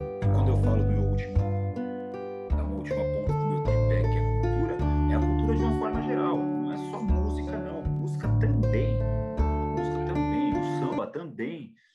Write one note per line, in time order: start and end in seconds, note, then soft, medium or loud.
0.00 0.22 G2 medium
0.00 0.61 B3 medium
0.00 1.38 F4 medium
0.00 2.12 G4 soft
0.22 1.15 G1 loud
0.22 1.37 G2 medium
0.63 1.75 B3 medium
1.35 1.67 G2 medium
1.35 2.47 G2 medium
1.35 2.47 F4 medium
1.76 2.47 B3 medium
2.14 2.47 G4 medium
2.50 3.13 D2 medium
2.50 3.65 D2 medium
2.91 3.28 C5 medium
3.26 3.58 D3 medium
3.26 3.66 A4 medium
3.65 4.59 A1 medium
3.65 4.80 D2 medium
3.65 4.03 C5 medium
4.04 4.80 A4 medium
4.43 4.80 F4 medium
4.79 5.73 D2 loud
4.79 5.93 D2 medium
4.79 5.94 D4 medium
5.21 5.58 F4 medium
5.59 7.87 F#4 medium
5.93 7.08 D2 medium
5.93 6.25 D3 medium
5.93 6.71 D4 soft
6.34 7.46 F#3 soft
6.72 8.62 D4 soft
7.08 7.71 D2 medium
7.08 8.22 D2 medium
7.47 10.99 F#3 soft
7.85 8.16 D3 medium
8.23 9.17 A1 medium
8.23 9.36 D2 medium
8.63 9.38 C5 medium
9.00 9.76 A3 soft
9.37 10.52 D2 medium
9.37 10.31 D2 medium
9.37 10.14 A4 medium
9.77 10.14 F4 medium
10.15 10.91 D4 medium
10.52 10.90 E2 medium
10.52 10.83 D3 medium
10.52 10.91 F4 medium
10.90 10.99 F#2 medium
10.90 10.99 D4 medium